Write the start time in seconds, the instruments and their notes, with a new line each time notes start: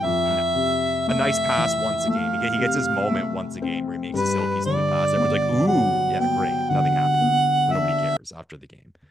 0.04 felt piano F2, harmonica E5
0.55 felt piano C3
1.08 felt piano A3, harmonica E5
1.57 felt piano E3
2.07 felt piano A3, harmonica F5
2.58 felt piano C3
3.06 harmonica E5
3.10 felt piano A3
3.62 felt piano C4
4.14 felt piano G2, harmonica B4
4.66 felt piano D3, harmonica D5
5.17 felt piano B3
5.67 felt piano F#3, harmonica F#5
6.20 felt piano B3, harmonica G5
6.70 felt piano D3, harmonica F#5
7.21 felt piano B3
7.72 felt piano D4, harmonica E5